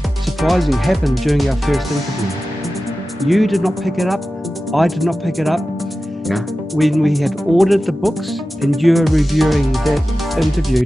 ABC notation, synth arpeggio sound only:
X:1
M:4/4
L:1/16
Q:1/4=133
K:Gm
V:1 name="Synth arpeggio sound" clef=bass
G, G, G, G, z3 F, G, B, B, z G, B, G z | G, G, G, G, z3 F, G, B, G, z D F, G, z | G, G, G, G, z3 F, G, B, G, z D F, G, z | G, G, G, G, z3 F, G, B, G, z D F, G, z |
G, G, G, G, z3 F, G, B, E z G, D D G, | G, G, G, G, z3 F, G, B, G, z D F, G, z |]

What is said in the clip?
surprising happened during our first interview. You did not pick it up. I did not pick it up. Yeah. When we had ordered the books and you were reviewing that yes. interview